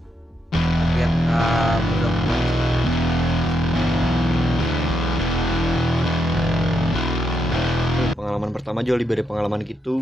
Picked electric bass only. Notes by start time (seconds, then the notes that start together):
0.54 E1
1.13 E1
1.71 G1
2.29 B1
2.86 E1
3.45 E1
3.73 G1
4.02 B1
4.60 D2
4.89 B1
5.19 E1
5.76 E1
6.34 G1
6.94 B1
7.51 E1
8.10 E1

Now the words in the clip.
kaget ka barudak urang sih masalah eh tak apa lipote kumaha tak apa naon punya eh, pengalaman pertama lebih dari pengalaman gitu.